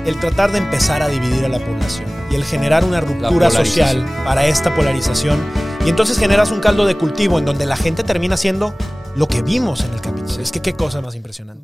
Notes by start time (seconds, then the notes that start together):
Already playing: A2 A3 C#4 E4 A4 C#5 A5
0.07 A1 E4, hi-hat pedal, open hi-hat
0.19 floor tom
0.31 A1 E4, kick, hi-hat pedal, open hi-hat
0.44 snare
0.56 A1 E3 A3 C#4 E4 C#5, hi-hat pedal, open hi-hat
0.68 A3 C#4 E4
0.81 G#1 E3 A3 C#4 E4 F#4, kick, snare, hi-hat pedal, open hi-hat
0.94 floor tom
1.06 G#1 E3 A3 C#4 E4, hi-hat pedal, open hi-hat
1.31 A1 A2 E3 A3 C#4 E4 C#5, kick, hi-hat pedal, open hi-hat
1.56 C#4, floor tom, hi-hat pedal, open hi-hat
1.68 A3 C#4 E4
1.81 A1 B3, kick, snare, hi-hat pedal, open hi-hat
2.06 A1 A3, hi-hat pedal, open hi-hat
2.18 floor tom
2.31 A1, kick, hi-hat pedal, open hi-hat
2.43 snare
2.55 A1 E3 A3 C#4 E4 E5, hi-hat pedal, open hi-hat
2.68 A3 C#4 E4
2.75 D4
2.80 G#1 E3 A3 C#4 E4, kick, snare, hi-hat pedal, open hi-hat
2.93 floor tom
3.06 F#1 E3 A3 C#4 E4, hi-hat pedal, open hi-hat
3.30 E1 E2 B2 E3 G#3 B3 E4 G#4 B4 G#5, kick, hi-hat pedal, open hi-hat
3.55 D4, floor tom, hi-hat pedal, open hi-hat
3.68 E3 G#3 B3 E4
3.81 E1, kick, snare, hi-hat pedal, open hi-hat
4.05 E1 E4, hi-hat pedal, open hi-hat
4.18 floor tom
4.31 E1 E4, kick, hi-hat pedal, open hi-hat
4.43 snare
4.54 E1 E3 G#3 B3 E4 F#4, hi-hat pedal, open hi-hat
4.67 E3 G#3 B3 E4
4.80 E1 E3 G#3 B3 E4, kick, snare, hi-hat pedal, open hi-hat
5.05 F#1 F#3 A3 D4 F#4 A4 D5 A5, kick, crash
5.30 F#1 F#3 A3 D4 F#4 D5, kick, snare, crash
5.55 F#1 A3 D4 F#4 D5, kick, snare
5.80 F#1 A3 D4 F#4 D5, kick, snare
6.17 F#1 F#3 A3 D4 F#4, kick, snare
6.30 F#1 F#3 A3 D4 F#4, kick, snare
6.67 F#1 A3 D4 F#4, kick, snare, crash
7.30 F#1 F#3 A3 D4 F#4 A4 D5, kick, closed hi-hat
7.54 F#1, closed hi-hat, floor tom
7.80 F#1, kick, snare, closed hi-hat
8.04 F#2, closed hi-hat, floor tom
8.30 kick, closed hi-hat
8.42 snare
8.54 F#1, closed hi-hat
8.67 closed hi-hat
8.80 F#1, kick, snare, closed hi-hat
9.05 F#1, closed hi-hat
9.29 F#1 F#3 A3 D4 C#5, kick, closed hi-hat
9.54 F#1, closed hi-hat
9.80 F#1, kick, snare, closed hi-hat
10.04 F#2 F#3 A3 D4, closed hi-hat, floor tom
10.30 kick, closed hi-hat
10.42 snare
10.54 F#1, closed hi-hat
10.66 closed hi-hat
10.79 F#1, kick, snare, closed hi-hat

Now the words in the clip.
el tratar de empezar a dividir a la población y el generar una ruptura social para esta polarización. Y entonces generas un caldo de cultivo en donde la gente termina siendo lo que vimos en el Capitolio. Sí. Es que qué cosa más impresionante.